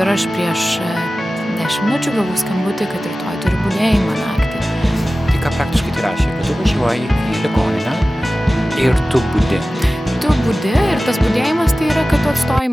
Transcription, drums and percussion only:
0, 0, Header, 1, 2, 480
1, 0, Start_track
1, 0, Tempo, 454545
1, 1745, Time_signature, 4, 2, 24, 8
1, 13305, End_track
2, 0, Start_track
2, 0, Title_t, "Drums"
2, 3670, Note_on_c, 9, 36, 83
2, 3776, Note_off_c, 9, 36, 0
2, 3910, Note_on_c, 9, 42, 61
2, 4015, Note_off_c, 9, 42, 0
2, 4149, Note_on_c, 9, 36, 100
2, 4156, Note_on_c, 9, 38, 110
2, 4255, Note_off_c, 9, 36, 0
2, 4261, Note_off_c, 9, 38, 0
2, 4389, Note_on_c, 9, 42, 65
2, 4495, Note_off_c, 9, 42, 0
2, 4628, Note_on_c, 9, 36, 89
2, 4733, Note_off_c, 9, 36, 0
2, 4873, Note_on_c, 9, 42, 73
2, 4978, Note_off_c, 9, 42, 0
2, 5106, Note_on_c, 9, 36, 89
2, 5110, Note_on_c, 9, 38, 93
2, 5212, Note_off_c, 9, 36, 0
2, 5215, Note_off_c, 9, 38, 0
2, 5347, Note_on_c, 9, 42, 66
2, 5453, Note_off_c, 9, 42, 0
2, 5586, Note_on_c, 9, 36, 94
2, 5691, Note_off_c, 9, 36, 0
2, 5821, Note_on_c, 9, 42, 68
2, 5926, Note_off_c, 9, 42, 0
2, 6067, Note_on_c, 9, 36, 96
2, 6073, Note_on_c, 9, 38, 107
2, 6172, Note_off_c, 9, 36, 0
2, 6179, Note_off_c, 9, 38, 0
2, 6303, Note_on_c, 9, 42, 62
2, 6409, Note_off_c, 9, 42, 0
2, 6544, Note_on_c, 9, 36, 96
2, 6650, Note_off_c, 9, 36, 0
2, 6791, Note_on_c, 9, 42, 71
2, 6896, Note_off_c, 9, 42, 0
2, 7027, Note_on_c, 9, 36, 96
2, 7029, Note_on_c, 9, 38, 92
2, 7132, Note_off_c, 9, 36, 0
2, 7135, Note_off_c, 9, 38, 0
2, 7271, Note_on_c, 9, 42, 68
2, 7377, Note_off_c, 9, 42, 0
2, 7506, Note_on_c, 9, 36, 85
2, 7612, Note_off_c, 9, 36, 0
2, 7743, Note_on_c, 9, 42, 61
2, 7849, Note_off_c, 9, 42, 0
2, 7987, Note_on_c, 9, 36, 92
2, 7990, Note_on_c, 9, 38, 96
2, 8093, Note_off_c, 9, 36, 0
2, 8096, Note_off_c, 9, 38, 0
2, 8233, Note_on_c, 9, 42, 61
2, 8339, Note_off_c, 9, 42, 0
2, 8361, Note_on_c, 9, 38, 30
2, 8466, Note_off_c, 9, 38, 0
2, 8469, Note_on_c, 9, 36, 104
2, 8575, Note_off_c, 9, 36, 0
2, 8707, Note_on_c, 9, 42, 67
2, 8813, Note_off_c, 9, 42, 0
2, 8948, Note_on_c, 9, 36, 87
2, 8953, Note_on_c, 9, 38, 86
2, 9054, Note_off_c, 9, 36, 0
2, 9058, Note_off_c, 9, 38, 0
2, 9191, Note_on_c, 9, 42, 69
2, 9197, Note_on_c, 9, 38, 26
2, 9297, Note_off_c, 9, 42, 0
2, 9303, Note_off_c, 9, 38, 0
2, 9428, Note_on_c, 9, 36, 83
2, 9533, Note_off_c, 9, 36, 0
2, 9671, Note_on_c, 9, 42, 65
2, 9776, Note_off_c, 9, 42, 0
2, 9910, Note_on_c, 9, 36, 103
2, 9923, Note_on_c, 9, 38, 100
2, 10016, Note_off_c, 9, 36, 0
2, 10029, Note_off_c, 9, 38, 0
2, 10153, Note_on_c, 9, 42, 71
2, 10258, Note_off_c, 9, 42, 0
2, 10279, Note_on_c, 9, 38, 27
2, 10384, Note_off_c, 9, 38, 0
2, 10387, Note_on_c, 9, 36, 94
2, 10493, Note_off_c, 9, 36, 0
2, 10629, Note_on_c, 9, 42, 70
2, 10734, Note_off_c, 9, 42, 0
2, 10870, Note_on_c, 9, 36, 93
2, 10874, Note_on_c, 9, 38, 89
2, 10975, Note_off_c, 9, 36, 0
2, 10979, Note_off_c, 9, 38, 0
2, 11111, Note_on_c, 9, 42, 69
2, 11118, Note_on_c, 9, 38, 27
2, 11217, Note_off_c, 9, 42, 0
2, 11223, Note_off_c, 9, 38, 0
2, 11354, Note_on_c, 9, 36, 101
2, 11357, Note_on_c, 9, 49, 75
2, 11460, Note_off_c, 9, 36, 0
2, 11463, Note_off_c, 9, 49, 0
2, 11603, Note_on_c, 9, 42, 75
2, 11709, Note_off_c, 9, 42, 0
2, 11838, Note_on_c, 9, 36, 113
2, 11847, Note_on_c, 9, 38, 105
2, 11944, Note_off_c, 9, 36, 0
2, 11953, Note_off_c, 9, 38, 0
2, 12084, Note_on_c, 9, 42, 67
2, 12189, Note_off_c, 9, 42, 0
2, 12321, Note_on_c, 9, 36, 101
2, 12427, Note_off_c, 9, 36, 0
2, 12564, Note_on_c, 9, 42, 74
2, 12670, Note_off_c, 9, 42, 0
2, 12801, Note_on_c, 9, 36, 99
2, 12812, Note_on_c, 9, 38, 105
2, 12906, Note_off_c, 9, 36, 0
2, 12917, Note_off_c, 9, 38, 0
2, 13043, Note_on_c, 9, 42, 72
2, 13149, Note_off_c, 9, 42, 0
2, 13305, End_track
0, 0, End_of_file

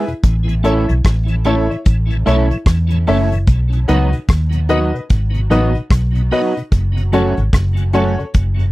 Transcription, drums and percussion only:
0, 0, Header, 1, 2, 480
1, 0, Start_track
1, 0, Tempo, 809717
1, 139, Time_signature, 4, 2, 24, 8
1, 5166, End_track
2, 0, Start_track
2, 0, Title_t, "Drums"
2, 50, Note_on_c, 9, 42, 48
2, 109, Note_off_c, 9, 42, 0
2, 138, Note_on_c, 9, 42, 84
2, 140, Note_on_c, 9, 36, 106
2, 197, Note_off_c, 9, 42, 0
2, 199, Note_off_c, 9, 36, 0
2, 288, Note_on_c, 9, 42, 55
2, 347, Note_off_c, 9, 42, 0
2, 381, Note_on_c, 9, 42, 78
2, 440, Note_off_c, 9, 42, 0
2, 528, Note_on_c, 9, 42, 56
2, 587, Note_off_c, 9, 42, 0
2, 618, Note_on_c, 9, 42, 91
2, 620, Note_on_c, 9, 36, 106
2, 627, Note_on_c, 9, 37, 121
2, 677, Note_off_c, 9, 42, 0
2, 679, Note_off_c, 9, 36, 0
2, 686, Note_off_c, 9, 37, 0
2, 759, Note_on_c, 9, 42, 49
2, 819, Note_off_c, 9, 42, 0
2, 856, Note_on_c, 9, 42, 75
2, 916, Note_off_c, 9, 42, 0
2, 1013, Note_on_c, 9, 42, 39
2, 1073, Note_off_c, 9, 42, 0
2, 1099, Note_on_c, 9, 42, 85
2, 1103, Note_on_c, 9, 36, 109
2, 1158, Note_off_c, 9, 42, 0
2, 1163, Note_off_c, 9, 36, 0
2, 1246, Note_on_c, 9, 42, 46
2, 1305, Note_off_c, 9, 42, 0
2, 1344, Note_on_c, 9, 42, 72
2, 1403, Note_off_c, 9, 42, 0
2, 1486, Note_on_c, 9, 42, 49
2, 1545, Note_off_c, 9, 42, 0
2, 1577, Note_on_c, 9, 36, 107
2, 1581, Note_on_c, 9, 37, 89
2, 1585, Note_on_c, 9, 42, 87
2, 1636, Note_off_c, 9, 36, 0
2, 1641, Note_off_c, 9, 37, 0
2, 1644, Note_off_c, 9, 42, 0
2, 1721, Note_on_c, 9, 42, 55
2, 1780, Note_off_c, 9, 42, 0
2, 1820, Note_on_c, 9, 46, 70
2, 1879, Note_off_c, 9, 46, 0
2, 1969, Note_on_c, 9, 42, 52
2, 2028, Note_off_c, 9, 42, 0
2, 2057, Note_on_c, 9, 42, 84
2, 2060, Note_on_c, 9, 36, 103
2, 2116, Note_off_c, 9, 42, 0
2, 2119, Note_off_c, 9, 36, 0
2, 2208, Note_on_c, 9, 42, 57
2, 2268, Note_off_c, 9, 42, 0
2, 2301, Note_on_c, 9, 42, 82
2, 2361, Note_off_c, 9, 42, 0
2, 2447, Note_on_c, 9, 42, 53
2, 2506, Note_off_c, 9, 42, 0
2, 2539, Note_on_c, 9, 42, 93
2, 2541, Note_on_c, 9, 36, 109
2, 2548, Note_on_c, 9, 37, 118
2, 2598, Note_off_c, 9, 42, 0
2, 2601, Note_off_c, 9, 36, 0
2, 2607, Note_off_c, 9, 37, 0
2, 2681, Note_on_c, 9, 42, 59
2, 2740, Note_off_c, 9, 42, 0
2, 2779, Note_on_c, 9, 42, 74
2, 2839, Note_off_c, 9, 42, 0
2, 2935, Note_on_c, 9, 42, 40
2, 2994, Note_off_c, 9, 42, 0
2, 3021, Note_on_c, 9, 42, 84
2, 3025, Note_on_c, 9, 36, 112
2, 3080, Note_off_c, 9, 42, 0
2, 3085, Note_off_c, 9, 36, 0
2, 3167, Note_on_c, 9, 42, 46
2, 3226, Note_off_c, 9, 42, 0
2, 3267, Note_on_c, 9, 42, 80
2, 3326, Note_off_c, 9, 42, 0
2, 3409, Note_on_c, 9, 42, 46
2, 3468, Note_off_c, 9, 42, 0
2, 3500, Note_on_c, 9, 36, 109
2, 3506, Note_on_c, 9, 37, 100
2, 3509, Note_on_c, 9, 42, 99
2, 3560, Note_off_c, 9, 36, 0
2, 3566, Note_off_c, 9, 37, 0
2, 3569, Note_off_c, 9, 42, 0
2, 3646, Note_on_c, 9, 42, 51
2, 3705, Note_off_c, 9, 42, 0
2, 3745, Note_on_c, 9, 46, 65
2, 3804, Note_off_c, 9, 46, 0
2, 3895, Note_on_c, 9, 42, 49
2, 3955, Note_off_c, 9, 42, 0
2, 3982, Note_on_c, 9, 42, 88
2, 3983, Note_on_c, 9, 36, 99
2, 4042, Note_off_c, 9, 36, 0
2, 4042, Note_off_c, 9, 42, 0
2, 4132, Note_on_c, 9, 42, 57
2, 4192, Note_off_c, 9, 42, 0
2, 4225, Note_on_c, 9, 42, 87
2, 4284, Note_off_c, 9, 42, 0
2, 4370, Note_on_c, 9, 42, 49
2, 4429, Note_off_c, 9, 42, 0
2, 4463, Note_on_c, 9, 42, 85
2, 4464, Note_on_c, 9, 36, 117
2, 4472, Note_on_c, 9, 37, 122
2, 4522, Note_off_c, 9, 42, 0
2, 4523, Note_off_c, 9, 36, 0
2, 4531, Note_off_c, 9, 37, 0
2, 4605, Note_on_c, 9, 42, 57
2, 4664, Note_off_c, 9, 42, 0
2, 4702, Note_on_c, 9, 42, 70
2, 4761, Note_off_c, 9, 42, 0
2, 4858, Note_on_c, 9, 42, 39
2, 4917, Note_off_c, 9, 42, 0
2, 4943, Note_on_c, 9, 42, 85
2, 4948, Note_on_c, 9, 36, 104
2, 5002, Note_off_c, 9, 42, 0
2, 5007, Note_off_c, 9, 36, 0
2, 5091, Note_on_c, 9, 42, 47
2, 5151, Note_off_c, 9, 42, 0
2, 5166, End_track
0, 0, End_of_file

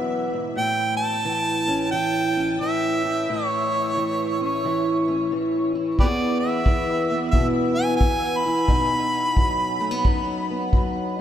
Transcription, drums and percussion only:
0, 0, Header, 1, 2, 480
1, 0, Start_track
1, 0, Key_signature, 4, "major"
1, 0, Tempo, 677966
1, 404, Time_signature, 4, 2, 24, 8
1, 7935, End_track
2, 0, Start_track
2, 0, Title_t, "Drums"
2, 4239, Note_on_c, 9, 36, 57
2, 4310, Note_off_c, 9, 36, 0
2, 4715, Note_on_c, 9, 36, 61
2, 4785, Note_off_c, 9, 36, 0
2, 5190, Note_on_c, 9, 36, 61
2, 5261, Note_off_c, 9, 36, 0
2, 5669, Note_on_c, 9, 36, 66
2, 5740, Note_off_c, 9, 36, 0
2, 6148, Note_on_c, 9, 36, 60
2, 6219, Note_off_c, 9, 36, 0
2, 6632, Note_on_c, 9, 36, 62
2, 6702, Note_off_c, 9, 36, 0
2, 7114, Note_on_c, 9, 36, 60
2, 7185, Note_off_c, 9, 36, 0
2, 7596, Note_on_c, 9, 36, 65
2, 7667, Note_off_c, 9, 36, 0
2, 7935, End_track
0, 0, End_of_file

